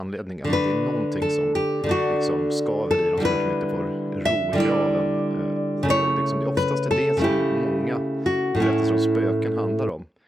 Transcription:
0.44 1.82 D3 soft
0.44 1.85 A3 soft
0.50 1.87 D4 soft
0.50 1.21 B4 medium
1.22 1.55 A4 medium
1.55 1.89 G4 medium
1.84 3.16 D3 medium
1.84 3.19 A3 soft
1.89 3.20 D4 soft
1.89 2.88 F#4 medium
2.91 3.23 A4 medium
3.17 4.52 D3 medium
3.17 4.53 G3 medium
3.23 4.54 E4 soft
3.23 4.22 B4 medium
4.25 4.58 E5 medium
4.53 5.84 D3 medium
4.53 5.85 G3 soft
4.58 5.87 E4 soft
4.58 5.54 D5 medium
5.83 7.14 C#3 medium
5.83 7.15 A3 soft
5.89 7.17 E4 medium
5.89 6.54 C#5 medium
6.57 6.89 B4 medium
6.91 7.21 A4 medium
7.17 8.54 C#3 medium
7.17 8.55 A3 soft
7.22 8.58 E4 soft
7.22 8.22 G4 medium
8.26 8.61 F#4 medium
8.55 9.89 A2 soft
8.55 9.89 A3 soft
8.60 9.89 C#4 soft
8.60 9.89 E4 medium

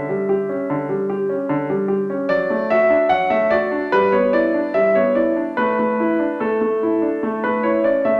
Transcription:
0.00 0.77 E5 medium
0.09 0.31 G3 soft
0.29 0.51 G4 soft
0.49 0.71 C#4 soft
0.70 0.90 D3 medium
0.89 1.11 G3 soft
1.10 1.32 G4 soft
1.29 1.52 C#4 soft
1.49 1.70 D3 medium
1.70 1.92 G3 soft
1.88 2.11 G4 soft
2.10 2.31 C#4 soft
2.29 2.51 F#3 medium
2.29 2.71 D5 medium
2.50 2.73 A3 soft
2.70 2.94 F#4 soft
2.70 3.08 E5 medium
2.90 3.13 D4 soft
3.09 3.31 F#3 soft
3.09 3.32 F#5 medium
3.30 3.53 A3 soft
3.30 3.52 E5 medium
3.51 3.74 F#4 soft
3.51 3.89 D5 medium
3.71 3.93 D4 soft
3.92 4.14 G3 medium
3.92 4.14 B4 medium
4.12 4.35 B3 soft
4.12 4.34 C#5 medium
4.33 4.56 E4 soft
4.33 4.75 D5 medium
4.54 4.77 D4 soft
4.74 4.96 G3 soft
4.74 4.96 E5 medium
4.95 5.18 B3 soft
4.95 5.17 C#5 medium
5.15 5.38 E4 soft
5.15 5.58 D5 medium
5.36 5.58 D4 soft
5.57 5.78 A3 medium
5.57 6.41 B4 medium
5.79 6.01 A3 soft
6.00 6.22 E4 soft
6.19 6.42 D4 soft
6.40 6.60 A3 soft
6.40 7.41 A4 soft
6.61 6.84 A3 soft
6.83 7.05 E4 soft
7.02 7.24 D4 soft
7.23 7.43 A3 soft
7.44 7.67 A3 soft
7.44 7.65 B4 medium
7.63 7.87 E4 soft
7.63 7.86 C#5 medium
7.84 8.07 C#4 soft
7.84 8.06 D5 medium
8.05 8.20 A3 soft
8.05 8.20 E5 medium

